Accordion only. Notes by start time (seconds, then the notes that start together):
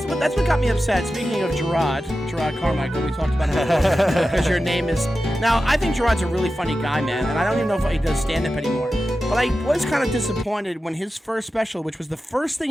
2.63 C5
2.80 B4
2.92 A4
3.21 F#4
6.64 A4
6.80 B4
6.93 C5
7.10 B4
7.22 A4
7.38 C#5